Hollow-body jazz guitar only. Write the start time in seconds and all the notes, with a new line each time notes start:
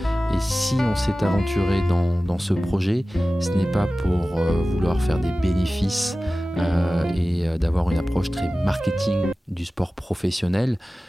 1.22 F3 B3 D#4
2.56 F3 C4 D#4
3.14 F3 C4 D#4
4.48 D3 G#3 C4 F#4
6.56 F3 C#4 D#4 A4
7.91 A#3 C#4 G#4 C5
9.23 G3 C#4 F#4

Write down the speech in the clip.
Et si on s'est aventuré dans, ce projet, ce n'est pas pour euh, vouloir faire des bénéfices euh, et euh, d'avoir une approche très marketing du sport professionnel